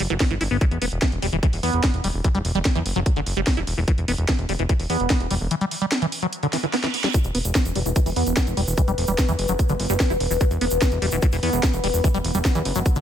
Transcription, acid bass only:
0.10 E3
0.20 E3
0.31 E3
0.41 E4
0.51 B3
0.61 E3
0.82 B3
1.02 E3
1.22 G3
1.33 E3
1.43 E3
1.63 B3
1.84 E3
2.04 G3
2.24 E3
2.35 G3
2.55 G3
2.75 E3
2.96 F#3
3.16 D3
3.37 G3
3.57 E4
3.78 E3
3.88 E3
4.08 B3
4.29 E3
4.49 G3
4.59 E3
4.69 E3
4.90 B3
5.10 E3
5.31 G3
5.51 E3
5.61 G3
5.82 G3
6.02 E3
6.22 F#3
6.43 D3
6.53 E3
6.63 E3
6.73 B3
6.84 E3
7.04 G3
7.14 E3
7.35 B3
7.75 G3
7.86 E3
7.96 E3
8.06 E3
8.16 B3
8.37 E3
8.57 G3
8.78 E3
8.88 G3
9.08 G3
9.29 E3
9.49 F#3
9.69 D3
9.90 G3
10.10 E4
10.31 E3
10.41 E3
10.61 B3
11.02 G3
11.12 E3
11.22 E3
11.33 E3
11.43 B3
11.63 E3
11.84 G3
12.04 E3
12.14 G3
12.35 G3
12.55 E3
12.76 F#3
12.96 D3

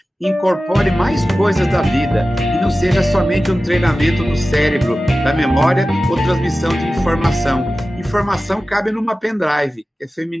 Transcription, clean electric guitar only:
0.75 G2 F3 A#3 D4
1.55 F3 A#3 D4
1.83 G2 F3 A#3 D4
2.38 G2 F3 A#3 D4
2.92 G2 F3 A#3 D4
3.72 F3 A#3 D4
3.99 G2 F3 A#3 D4
4.54 G2 F3 A#3 D4
5.09 C3 G3 A#3 D#4
5.89 A#3 D#4
5.93 G3
6.16 C3 G3 A#3
6.20 D#4
6.70 C3 G3 A#3 D#4
7.22 G2 F3
7.26 A#3 D4
8.31 G2 F3 A#3 D4
8.86 G2 F3 A#3 D4

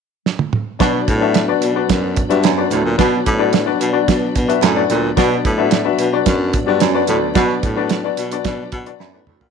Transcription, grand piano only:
0.79 D4 F#4 B4 D5
1.21 D4 F#4 B4 E5
1.48 D4 F#4 B4 D5
1.75 D4 F#4 B4 D5
2.29 D4 F#4 B4 E5
2.57 D4 F#4 B4 D5
2.98 D4 F#4 B4 D5
3.38 D4 F#4 B4 D5
3.66 D4 F#4 B4 D5
3.93 D4 F#4 B4 D5
4.48 D4 F#4 B4 E5
4.76 D4 F#4 B4 D5
5.16 D4 F#4 B4 D5
5.57 D4 F#4 B4 E5
5.84 D4 F#4 B4 E5
6.12 D4 F#4 B4 D5
6.66 D4 F#4 B4 D5
6.94 D4 F#4 B4 D5
7.35 D4 F#4 B4 D5
7.76 D4 F#4 B4 D5
8.04 D4 F#4 B4 D5
8.32 D4 F#4 B4 D5
8.74 F#5
8.86 D4 F#4 B4 D5
9.00 E5 B5
9.13 B4 D5
9.41 D5 F#5

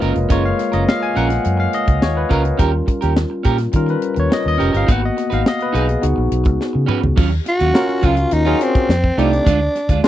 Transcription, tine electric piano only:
Already playing: G#3 A#3 F4 A#4 B4 C#5 D#5 F5
0.30 G#3 A#3 F4 C#5
0.45 F5
0.74 D#5
0.89 F5
1.03 G#5
1.17 F#5
1.60 F5
1.74 D#5
2.03 C#5
2.17 B4
2.32 A#4
2.60 G3 C#4 F4
3.74 G3 C#4 F4 A#4
3.90 B4
4.20 C#5
4.33 D#5
4.48 D#5
4.77 F5
4.88 A#3 B3 F#4 F#5
5.05 D#5
5.33 F5
5.48 D#5
5.62 B4
5.76 G#4
6.02 B3 D#4 F#4
7.74 C#4 F4 F#4 A#4
8.46 C#4 F4 F#4 G#4
9.18 A3 C4 D#4 G4
10.04 G#3 A#3

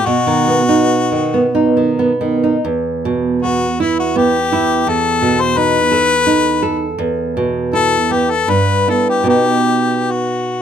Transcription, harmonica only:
0.06 F#4
3.42 F#4
3.80 E4
3.99 F#4
4.17 G4
4.88 A4
5.41 C5
5.58 B4
7.74 A4
8.13 G4
8.30 A4
8.50 B4
8.90 A4
9.09 G4
9.29 G4
10.11 F#4

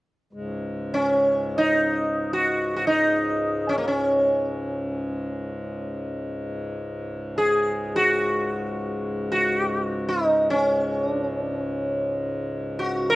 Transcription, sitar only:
0.94 C#4
1.58 D#4
2.33 F#4
2.76 F#4
2.87 D#4
3.69 C#4
3.78 A#3
3.88 C#4
7.38 G#4
7.96 F#4
9.32 F#4
10.09 D#4
10.50 C#4
11.08 D4
11.24 C#4
11.41 D4
11.57 C#4
12.79 F#4
13.10 A#4

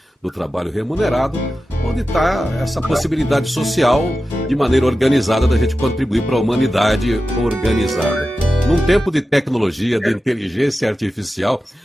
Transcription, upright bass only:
0.95 A1
1.70 E1
2.44 E1
3.18 B1
3.93 A1
4.67 E2
5.40 D2
6.15 A1
6.89 G1
7.63 D2
8.38 E1

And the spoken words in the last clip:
do trabalho remunerado, onde está essa possibilidade social de maneira organizada da gente contribuir para a humanidade organizada. Num tempo de tecnologia, de inteligência artificial,